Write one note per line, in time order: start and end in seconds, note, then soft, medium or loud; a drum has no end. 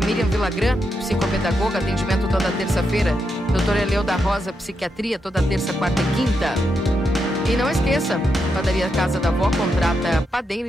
0.00 0.64 F3 medium
0.00 0.64 D4 medium
0.00 0.65 D#4 medium
0.00 0.62 F4 medium
0.00 0.65 F#4 medium
0.00 0.64 G4 loud
0.00 snare loud
0.00 closed hi-hat medium
0.22 kick loud
0.22 closed hi-hat soft
0.32 kick loud
0.32 snare medium
0.32 closed hi-hat medium
0.52 closed hi-hat medium
0.61 0.84 G1 loud
0.61 0.93 G3 medium
0.61 2.68 A#3 medium
0.61 0.93 A#3 medium
0.61 0.93 F4 medium
0.61 2.68 G4 medium
0.61 0.93 A4 medium
0.61 2.68 F5 medium
0.61 4.15 A5 medium
0.61 kick loud
0.61 closed hi-hat medium
0.82 closed hi-hat medium
0.91 closed hi-hat medium
1.11 1.19 F1 loud
1.11 1.79 G3 medium
1.11 1.79 A#3 medium
1.11 1.79 F4 medium
1.11 1.79 A#4 medium
1.11 closed hi-hat medium
1.21 1.44 G1 loud
1.21 snare loud
1.21 closed hi-hat medium
1.41 closed hi-hat medium
1.51 kick loud
1.51 open hi-hat medium
1.71 closed hi-hat medium
1.80 2.03 G1 loud
1.80 closed hi-hat medium
2.00 closed hi-hat medium
2.09 2.69 G3 medium
2.09 2.19 A3 medium
2.09 2.70 F4 medium
2.09 2.69 A4 medium
2.09 kick loud
2.09 closed hi-hat medium
2.16 2.68 A#3 medium
2.30 kick loud
2.30 closed hi-hat medium
2.40 snare loud
2.40 closed hi-hat medium
2.60 closed hi-hat soft
2.69 3.14 A#1 loud
2.69 3.29 F3 medium
2.69 3.29 A#3 medium
2.69 4.17 A#3 medium
2.69 3.29 D4 loud
2.69 4.17 F4 medium
2.69 3.29 A4 loud
2.69 4.17 D5 medium
2.69 kick loud
2.69 snare medium
2.69 closed hi-hat medium
2.89 closed hi-hat medium
2.99 kick loud
2.99 closed hi-hat medium
2.99 tambourine medium
3.20 closed hi-hat soft
3.29 closed hi-hat medium
3.29 tambourine medium
3.49 3.56 A#1 medium
3.49 4.16 F3 medium
3.49 4.17 A#3 medium
3.49 3.54 C4 medium
3.49 4.17 A4 medium
3.49 kick medium
3.49 closed hi-hat medium
3.56 3.81 A1 loud
3.56 4.20 D4 medium
3.56 snare loud
3.56 closed hi-hat medium
3.56 tambourine medium
3.79 closed hi-hat medium
3.89 kick medium
3.89 closed hi-hat medium
3.89 tambourine medium
4.09 snare medium
4.09 closed hi-hat medium
4.18 kick loud
4.18 snare medium
5.37 5.59 C2 loud
5.37 10.26 C3 medium
5.37 6.55 D#3 medium
5.37 6.21 G3 medium
5.37 8.90 A#3 medium
5.37 6.21 C4 medium
5.37 6.21 D4 medium
5.37 6.22 D#4 medium
5.37 8.91 G4 medium
5.37 6.22 A#4 loud
5.37 6.55 D5 medium
5.37 kick loud
5.37 closed hi-hat medium
5.37 tambourine medium
5.57 closed hi-hat medium
5.67 closed hi-hat medium
5.67 tambourine medium
5.87 5.94 A#1 medium
5.87 closed hi-hat medium
5.97 6.19 C2 medium
5.97 snare loud
5.97 closed hi-hat medium
5.97 tambourine medium
6.16 closed hi-hat medium
6.26 kick loud
6.26 open hi-hat medium
6.26 tambourine medium
6.46 closed hi-hat medium
6.55 6.79 F1 loud
6.55 8.91 F3 medium
6.55 6.79 G3 loud
6.55 6.80 C4 medium
6.55 6.80 D#4 medium
6.55 8.92 D#4 medium
6.55 6.80 F4 medium
6.55 6.80 A#4 loud
6.55 closed hi-hat medium
6.55 tambourine medium
6.76 closed hi-hat medium
6.85 7.47 G3 medium
6.85 7.48 C4 medium
6.85 7.48 D#4 medium
6.85 7.48 F4 medium
6.85 7.48 A#4 medium
6.85 kick loud
6.85 closed hi-hat medium
7.05 kick loud
7.05 closed hi-hat medium
7.15 snare loud
7.15 closed hi-hat medium
7.15 tambourine medium
7.35 closed hi-hat medium
7.45 kick medium
7.45 snare medium
7.45 closed hi-hat medium
7.45 tambourine medium
7.65 closed hi-hat medium
7.75 7.97 D#2 loud
7.75 8.59 G3 medium
7.75 8.59 C4 medium
7.75 8.59 D#4 medium
7.75 8.59 F4 medium
7.75 8.60 A#4 medium
7.75 kick loud
7.75 closed hi-hat medium
7.75 tambourine medium
7.95 closed hi-hat medium
8.04 closed hi-hat medium
8.04 tambourine medium
8.24 8.32 C2 loud
8.24 kick medium
8.24 closed hi-hat medium
8.35 8.57 D#2 loud
8.35 snare loud
8.35 closed hi-hat medium
8.35 tambourine medium
8.54 closed hi-hat medium
8.64 kick loud
8.64 open hi-hat medium
8.64 tambourine medium
8.84 closed hi-hat medium
8.93 9.16 D2 loud
8.93 10.12 F3 medium
8.93 9.17 A3 medium
8.93 10.12 A3 medium
8.93 9.17 C4 medium
8.93 9.17 D4 medium
8.93 9.18 F4 medium
8.93 10.12 F4 medium
8.93 9.18 C5 loud
8.93 10.26 D5 medium
8.93 closed hi-hat medium
8.93 tambourine medium
9.14 closed hi-hat medium
9.23 9.85 A3 medium
9.23 9.85 C4 medium
9.23 9.85 D4 medium
9.23 9.86 F4 medium
9.23 9.86 C5 medium
9.23 kick loud
9.23 closed hi-hat medium
9.43 kick loud
9.43 closed hi-hat medium
9.53 snare loud
9.53 closed hi-hat medium
9.53 tambourine medium
9.72 kick loud
9.72 closed hi-hat soft
9.83 kick loud
9.83 snare medium
9.83 closed hi-hat medium
9.83 tambourine medium
10.02 closed hi-hat medium
10.12 10.26 C2 loud
10.12 10.26 D#3 medium
10.12 10.26 A#3 medium
10.12 10.26 D4 medium
10.12 10.26 D#4 medium
10.12 10.26 G4 medium
10.12 10.26 C5 loud
10.12 kick loud
10.12 closed hi-hat medium
10.12 tambourine medium